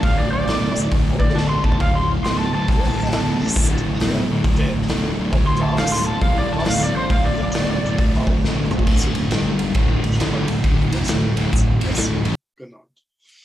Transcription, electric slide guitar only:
0.04 0.18 F5 medium
0.18 0.31 D5 medium
0.33 0.76 D5 medium
1.20 1.35 D5 loud
1.35 1.49 A5 medium
1.49 1.64 C6 medium
1.66 1.80 A5 medium
1.81 1.95 F5 loud
1.95 2.10 C6 loud
2.25 2.39 C6 loud
2.39 2.53 A5 medium
2.55 3.83 A5 loud
5.47 5.62 C6 loud
5.63 5.77 A5 medium
5.77 5.92 F5 loud
5.92 6.06 C6 medium
6.07 6.21 A5 loud
6.22 6.36 F5 medium
6.38 6.52 D5 loud
6.53 6.67 A5 loud
6.67 6.81 F5 medium
6.83 6.96 D5 loud
6.97 7.11 C5 medium
7.11 7.25 F5 medium
7.24 8.11 D5 loud

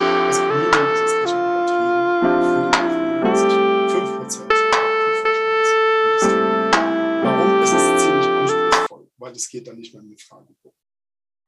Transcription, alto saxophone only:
0.00 0.52 G4 medium
0.50 1.27 A4 medium
1.25 2.76 F4 loud
2.75 3.24 E4 medium
3.25 4.18 G4 medium
4.50 5.20 A4 loud
5.25 6.76 A4 loud
6.75 7.26 E4 medium
7.25 8.51 G4 loud
8.49 8.86 A4 medium

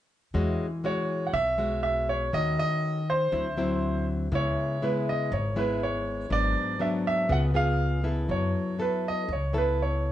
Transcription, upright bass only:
0.34 0.57 E2 medium
1.33 2.29 B1 loud
2.33 2.56 D#2 medium
3.32 4.28 D2 medium
4.32 4.55 C#2 medium
5.32 6.27 G#1 loud
6.30 6.53 G#1 medium
7.29 8.25 C#2 medium
8.29 8.52 F#2 medium
9.28 10.12 C#2 medium

